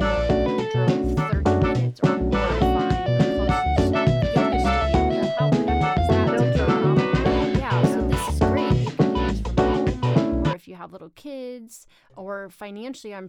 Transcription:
0.00 analog synth bass A1, horn section F#3 D4 A4, overdriven electric guitar D5, open hi-hat, high conga
0.17 analog synth bass A#1
0.29 analog synth bass B1, reed electric piano A3 C#4 D4 F#4, overdriven electric guitar D5, kick, closed hi-hat, muted conga
0.46 overdriven electric guitar B4, snare
0.58 analog synth bass B2, overdriven electric guitar A4, closed hi-hat, muted conga
0.74 analog synth bass B2
0.87 reed electric piano A3 C#4 D4 F#4, snare, closed hi-hat, high conga
1.03 analog synth bass B1
1.17 horn section F#3 D4 A4, closed hi-hat, low conga
1.33 analog synth bass D2, kick
1.45 analog synth bass F#2, reed electric piano A3 C#4 D4 F#4, closed hi-hat, muted conga
1.62 horn section F#3 D4 A4, kick, snare
1.75 analog synth bass B2, closed hi-hat, muted conga
2.03 horn section F#3 D4 A4, reed electric piano A3 C#4 D4 F#4, snare, closed hi-hat, high conga
2.20 analog synth bass B1
2.32 analog synth bass A1, horn section F#3 D4 A4, overdriven electric guitar B4, open hi-hat, high conga
2.48 analog synth bass A#1, overdriven electric guitar A4, snare
2.61 analog synth bass B1, reed electric piano A3 C#4 D4 F#4, overdriven electric guitar F#4, kick, closed hi-hat
2.79 snare
2.90 analog synth bass B2, kick, closed hi-hat, muted conga
3.06 analog synth bass B2, overdriven electric guitar D5
3.19 reed electric piano A3 C#4 D4 F#4, snare, closed hi-hat, high conga
3.37 analog synth bass B1
3.48 horn section F#3 D4 A4, overdriven electric guitar F#5, kick, snare, closed hi-hat
3.66 analog synth bass D2
3.77 analog synth bass F#2, reed electric piano A3 C#4 D4 F#4, overdriven electric guitar D5, kick, closed hi-hat, muted conga
3.93 horn section F#3 D4 A4, overdriven electric guitar E5, snare
4.06 analog synth bass B2, kick, closed hi-hat, muted conga, low conga
4.22 overdriven electric guitar D5, kick, snare
4.35 horn section F#3 D4 A4, reed electric piano A3 C#4 D4 F#4, overdriven electric guitar E5, snare, closed hi-hat, high conga
4.52 analog synth bass B1, overdriven electric guitar F#5
4.64 analog synth bass C2, horn section F#3 D4 A4, overdriven electric guitar F5, open hi-hat, high conga
4.81 analog synth bass C#2, overdriven electric guitar E5
4.93 analog synth bass D2, reed electric piano A3 B3 E4 F#4, overdriven electric guitar F#5, kick, closed hi-hat
5.10 overdriven electric guitar E5, snare
5.22 analog synth bass D3, closed hi-hat, muted conga
5.38 analog synth bass D3, overdriven electric guitar E5
5.51 reed electric piano A3 B3 E4 G#4, snare, closed hi-hat, high conga
5.68 analog synth bass D2, overdriven electric guitar F#5
5.81 horn section F#3 D4 A4, closed hi-hat, low conga
5.97 analog synth bass E2, overdriven electric guitar F5, kick
6.09 analog synth bass F#2, reed electric piano A3 B3 E4 F#4, overdriven electric guitar E5, snare, muted conga
6.26 horn section F#3 D4 A4, overdriven electric guitar D5, snare
6.39 analog synth bass B2, snare, muted conga
6.55 analog synth bass D2, overdriven electric guitar B4, snare
6.67 horn section F#3 D4 A4, reed electric piano A3 B3 E4 F#4, overdriven electric guitar A4, snare, high conga
6.84 analog synth bass D3, overdriven electric guitar F#4
6.96 horn section F#3 D4 B4, snare, high conga
7.13 analog synth bass A#1, snare
7.25 analog synth bass B1, reed electric piano A3 C#4 D4 F#4, overdriven electric guitar D4 A4 B4, kick, crash, muted conga
7.42 muted overdriven electric guitar stroke, snare, closed hi-hat
7.54 analog synth bass B2, muted overdriven electric guitar stroke, kick, closed hi-hat, muted conga
7.70 analog synth bass B2, overdriven electric guitar D4 A4 B4, closed hi-hat
7.83 reed electric piano A3 C#4 D4 F#4, muted overdriven electric guitar stroke, snare, high conga
8.00 analog synth bass B1, closed hi-hat
8.12 overdriven electric guitar D4 A4 B4, kick, snare, closed hi-hat
8.28 analog synth bass D2, muted overdriven electric guitar stroke, closed hi-hat
8.41 analog synth bass F#2, reed electric piano A3 C#4 D4 F#4, muted overdriven electric guitar stroke, kick, closed hi-hat, muted conga
8.57 overdriven electric guitar D4 A4 B4, closed hi-hat
8.70 analog synth bass B2, muted overdriven electric guitar stroke, kick, open hi-hat, muted conga, low conga
8.87 muted overdriven electric guitar stroke, snare, closed hi-hat
8.99 reed electric piano A3 C#4 D4 F#4, muted overdriven electric guitar stroke, snare, high conga
9.15 analog synth bass B1, overdriven electric guitar D4 A4 B4, closed hi-hat
9.29 analog synth bass A1, muted overdriven electric guitar stroke, closed hi-hat, high conga
9.45 analog synth bass A#1, muted overdriven electric guitar stroke, closed hi-hat
9.57 analog synth bass B1, reed electric piano A3 C#4 D4 F#4, overdriven electric guitar D4 A4 B4, kick, closed hi-hat, muted conga
9.74 muted overdriven electric guitar stroke, snare, closed hi-hat
9.87 analog synth bass B2, muted overdriven electric guitar stroke, kick, closed hi-hat, muted conga
10.03 analog synth bass B2, overdriven electric guitar D4 A4 B4, closed hi-hat
10.16 reed electric piano A3 C#4 D4 E4, muted overdriven electric guitar stroke, snare, high conga
10.32 analog synth bass B1
10.45 overdriven electric guitar D4 A4 B4, closed hi-hat, low conga

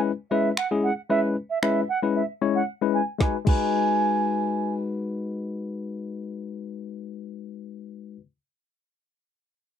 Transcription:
Already playing: tine electric piano G#3 C#4 E4 B4
0.31 tine electric piano G#3 C#4 E4 B4, flute E5
0.57 flute F#5, finger snap
0.71 tine electric piano G#3 C#4 E4 G#4
0.84 flute F#5
1.10 tine electric piano G#3 C#4 E4 B4, flute E5
1.50 flute E5
1.62 tine electric piano G#3 C#4 E4 B4, flute E5, finger snap
1.89 flute F#5
2.03 tine electric piano G#3 C#4 E4 B4
2.15 flute E5
2.41 tine electric piano G#3 C#4 E4 C#5
2.56 flute F#5
2.82 tine electric piano G#3 C#4 E4 B4
2.94 flute G#5
3.19 tine electric piano G#3 D#4 F#4 B4, flute G#5, kick, snare
3.45 tine electric piano G#3 D#4 F#4, flute G#5, kick, crash
3.49 tine electric piano B4

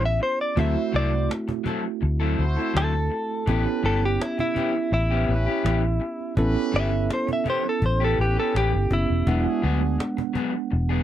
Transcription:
Already playing: fingered electric bass A1, tine electric piano B3 C#4 E4 G4
0.03 clean electric guitar E5, muted clean electric guitar stroke
0.20 clean electric guitar C5, muted clean electric guitar stroke, cajon slap
0.41 clean electric guitar D5
0.56 fingered electric bass D2, clean electric guitar F#3 C4 E4 A4 E5, tine electric piano A3 C4 E4 F#4, horn section E4 F#4 C5, cajon bass
0.75 muted clean electric guitar stroke
0.92 fingered electric bass C2, clean electric guitar F#3 C4 E4 A4 D5, cajon slap
1.12 muted clean electric guitar stroke
1.29 muted clean electric guitar stroke, cajon slap
1.48 muted clean electric guitar stroke, cajon bass
1.64 clean electric guitar F#3 C4 E4 A4, cajon bass
1.84 muted clean electric guitar stroke
2.01 fingered electric bass D2, muted clean electric guitar stroke, cajon slap
2.20 clean electric guitar F#3 C4 E4 A4
2.38 fingered electric bass D2, horn section E4 F#4 C5, cajon slap
2.56 clean electric guitar C4 E4 A4
2.74 fingered electric bass D2, clean electric guitar F#3 C4 E4 A4, cajon slap
2.93 muted clean electric guitar stroke
3.10 muted clean electric guitar stroke, cajon slap
3.31 cajon slap
3.46 fingered electric bass A1, clean electric guitar E3 B3 C#4 G4, tine electric piano B3 C#4 E4 G4, horn section C#4 G4 B4, cajon bass
3.66 muted clean electric guitar stroke
3.83 fingered electric bass G1, clean electric guitar E3 B3 C#4 G4 A4
4.02 clean electric guitar G4, muted clean electric guitar stroke
4.19 clean electric guitar E4, muted clean electric guitar stroke, cajon slap
4.38 clean electric guitar E4, muted clean electric guitar stroke, cajon bass
4.55 clean electric guitar E3 B3 C#4 G4, cajon bass
4.75 muted clean electric guitar stroke
4.92 fingered electric bass A1, clean electric guitar E4, muted clean electric guitar stroke, cajon slap
5.11 clean electric guitar E3 B3 C#4 G4
5.28 fingered electric bass A1, horn section C#4 G4 B4, cajon slap
5.46 clean electric guitar B3 C#4 G4
5.64 fingered electric bass A1, clean electric guitar E3 B3 C#4 G4, cajon slap
5.84 muted clean electric guitar stroke
6.00 muted clean electric guitar stroke, cajon slap
6.21 cajon slap
6.37 fingered electric bass A1, tine electric piano B3 C#4 E4 A4, horn section C#4 G4 B4, cajon bass
6.55 muted clean electric guitar stroke
6.72 fingered electric bass G1, clean electric guitar E3 B3 C#4 G4
6.76 clean electric guitar E5
6.91 muted clean electric guitar stroke
7.09 muted clean electric guitar stroke, cajon slap
7.13 clean electric guitar C5
7.27 muted clean electric guitar stroke, cajon bass
7.33 clean electric guitar E5
7.44 clean electric guitar E3 B3 C#4 G4, cajon bass
7.50 clean electric guitar C5
7.64 muted clean electric guitar stroke
7.69 clean electric guitar A4
7.82 fingered electric bass A1, clean electric guitar C5, muted clean electric guitar stroke, cajon bass, cajon slap
8.00 clean electric guitar E3 B3 C#4 G4
8.04 clean electric guitar A4
8.18 fingered electric bass A1, horn section C#4 G4 B4, clean electric guitar G4, cajon slap
8.37 clean electric guitar B3 C#4 G4 A4
8.54 fingered electric bass A1, clean electric guitar E3 B3 C#4 G4, cajon slap
8.74 fingered electric bass G1, muted clean electric guitar stroke
8.90 fingered electric bass F#1, tine electric piano B3 C#4 E4 G4, clean electric guitar E4, muted clean electric guitar stroke, cajon bass
9.10 fingered electric bass E1
9.27 fingered electric bass E1, clean electric guitar F#3 B3 D4 G#4, tine electric piano G#3 B3 D4 F#5, horn section D4 F#4 G#4, cajon bass
9.45 muted clean electric guitar stroke
9.62 fingered electric bass D2, clean electric guitar F#3 B3 D4 G#4, cajon slap
9.81 muted clean electric guitar stroke
9.99 muted clean electric guitar stroke, cajon slap
10.17 muted clean electric guitar stroke, cajon bass
10.33 clean electric guitar F#3 B3 D4 G#4, cajon bass, cajon slap
10.53 muted clean electric guitar stroke
10.71 fingered electric bass E1, muted clean electric guitar stroke, cajon slap
10.89 clean electric guitar F#3 B3 D4 G#4

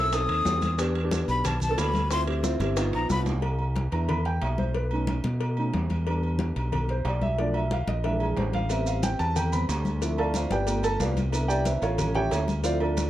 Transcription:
Already playing: fingered electric bass B1, grand piano C4 E4 A4, flute E6
0.12 grand piano C4 D#4 A4, flute D#6, high bongo, high conga, high timbale, maracas
0.29 fingered electric bass D#2, high conga, high timbale
0.45 fingered electric bass E2, high bongo, low bongo, high conga, low timbale, maracas
0.62 high bongo, high conga, high timbale, maracas
0.78 grand piano B3 D4 G4, high bongo, high conga, high timbale, maracas
0.95 high bongo, high conga, high timbale
1.03 grand piano B3 D4 G4
1.11 high bongo, high conga, high timbale, low timbale, maracas
1.28 fingered electric bass B1, flute B5, high bongo, maracas
1.44 flute A5, high bongo, high conga, low conga, high timbale, maracas
1.60 flute A5, high conga, low conga, maracas
1.69 grand piano B3 D4 A4
1.77 fingered electric bass D2, flute B5, high bongo, low bongo, high conga, high timbale, low timbale, maracas
1.94 high bongo, high conga, high timbale, maracas
2.10 grand piano C4 E4 F4, flute C6, high bongo, high conga, high timbale, maracas
2.26 grand piano C4 E4 G4, high bongo, high conga, high timbale
2.43 grand piano C4 E4 F4, high bongo, high conga, low timbale, maracas
2.60 fingered electric bass G1, grand piano C4 E4 G4, high bongo, high conga, high timbale, maracas
2.76 grand piano B3 D#4 F4, high bongo, high conga, high timbale, maracas
2.93 fingered electric bass A#1, flute A#5, high conga, high timbale
3.10 fingered electric bass C2, flute B5, high bongo, low bongo, high conga, maracas
3.26 high bongo, high conga, low timbale, maracas
3.42 cowbell, high conga, low agogo
3.59 high conga, low agogo
3.75 cowbell, high conga, low timbale
3.92 fingered electric bass E2, grand piano B3 D4 E4 A#5, cowbell, low agogo
4.08 grand piano B5, cowbell, high conga, low conga, low agogo
4.25 grand piano G5, cowbell, high conga
4.42 fingered electric bass B1, grand piano E5, cowbell, high conga, low timbale, low agogo
4.58 grand piano C5, high conga, low agogo
4.75 grand piano B4, cowbell, high conga
4.91 grand piano A3 C#4 D#4, high conga, low agogo
5.07 cowbell, high conga, low timbale, low agogo
5.24 fingered electric bass B2, cowbell, high conga
5.40 cowbell, high conga, low agogo
5.57 grand piano A3 C#4 D#4, high conga, low agogo
5.73 fingered electric bass E2, cowbell, high conga, low timbale
5.90 cowbell, high conga, low agogo
6.06 grand piano G3 B3 D4, cowbell, high conga, low agogo
6.23 high conga, low agogo
6.39 cowbell, high conga, low timbale
6.56 fingered electric bass B1, cowbell, low agogo
6.72 cowbell, high conga, low conga, low agogo
6.89 grand piano C5, cowbell, high conga
7.05 fingered electric bass B1, grand piano D5, cowbell, high conga, low timbale, low agogo
7.21 grand piano E5, high conga, low agogo
7.38 grand piano F3 A3 D4 D5, cowbell, high conga
7.54 grand piano E5, high conga, low agogo
7.68 grand piano E5, cowbell, high conga, low timbale, low agogo
7.72 grand piano F5
7.87 fingered electric bass A#1, grand piano D#5, cowbell, high conga
8.04 grand piano E3 G#3 D4 E5, cowbell, high conga, low agogo
8.20 grand piano G#4, high conga, low agogo
8.37 fingered electric bass A1, grand piano C5, cowbell, high conga, low timbale
8.53 grand piano F5, cowbell, high conga, low agogo
8.69 grand piano G3 B3 C4 E5, cowbell, high conga, low agogo, maracas
8.86 grand piano F5, high conga, low agogo, maracas
9.03 grand piano G5, cowbell, high conga, low timbale, maracas
9.19 fingered electric bass E2, grand piano A5, cowbell, low agogo, maracas
9.36 grand piano G5, cowbell, high conga, low conga, low agogo, maracas
9.52 grand piano G3 B3 C4 B5, cowbell, high conga, low conga, maracas
9.69 fingered electric bass D2, cowbell, high conga, low timbale, low agogo, maracas
9.85 high conga, low agogo, maracas
10.02 grand piano F3 C4 E4, cowbell, high conga, maracas
10.18 grand piano A4 D5 F5 A5, high conga, low agogo
10.34 grand piano F4 C5 D5 F5, cowbell, high conga, low timbale, low agogo, maracas
10.50 fingered electric bass G1, grand piano G4 B4 D5 G5, cowbell, high conga, maracas
10.67 grand piano A3 B3 F4, cowbell, high conga, low agogo, maracas
10.83 grand piano A4 A5, high conga, low agogo, maracas
11.00 fingered electric bass C2, grand piano F4 B4 D5 F5, cowbell, high conga, low timbale, maracas
11.17 cowbell, high conga, low agogo, maracas
11.32 grand piano B3 D4 E4, cowbell, high conga, low agogo, maracas
11.48 grand piano G4 D5 E5 G5, high conga, low agogo, maracas
11.65 grand piano E4 B4 C5 E5, cowbell, high conga, low timbale, maracas
11.82 fingered electric bass A1, grand piano F4 A4 C#5 F5, cowbell, low agogo, maracas
11.97 grand piano G3 C#4 F4, cowbell, high conga, low conga, low agogo, maracas
12.15 grand piano G4 C#5 E5 G5, cowbell, high conga, low conga
12.31 fingered electric bass D2, grand piano E4 A4 C#5 E5, cowbell, high conga, low timbale, low agogo, maracas
12.48 high conga, low agogo, maracas
12.64 grand piano F3 C4 E4 F4 C5 D5 F5, cowbell, high conga, maracas
12.80 grand piano D4 F4 A4 D5, high conga, low agogo
12.97 cowbell, high conga, low timbale, low agogo, maracas

